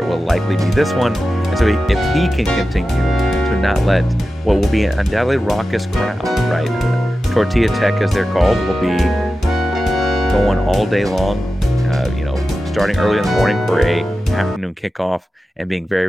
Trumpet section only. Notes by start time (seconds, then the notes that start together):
Already playing: C#4 F#4 A#4 F5
0.33 C#4 F#4 A#4 D#5
0.78 C#4 F#4 A#4 D#5
1.16 C5
1.20 A#3 F4 F#4 C#5
1.49 C#4 F#4 A#4 D#5
1.91 C#4 A#4 F5 F#5
2.45 C#4 F#4 A#4 F5
2.75 C#4 F#4 A#4 F5
5.93 B3 F#4 A#4 D#5
6.21 D#4 A#4 B4 F#5
6.57 D#5
6.63 D#4 A#4 B4 F5
7.24 B3 F#4 A#4 D#5
7.65 B3 F#4 A#4 D#5
8.10 A#3 D#4 F#4 C#5
8.40 B3 F#4 A#4 D#5
8.85 F#4 B4 D#5 G#5
9.43 C#4 F4 A#4 F#5
9.72 C#4 A#4 F5 F#5
12.95 B3 F#4 A4 D#5
13.24 D#4 A4 B4 F#5
13.68 D#4 A4 B4 F5
14.28 B3 F#4 A4 D#5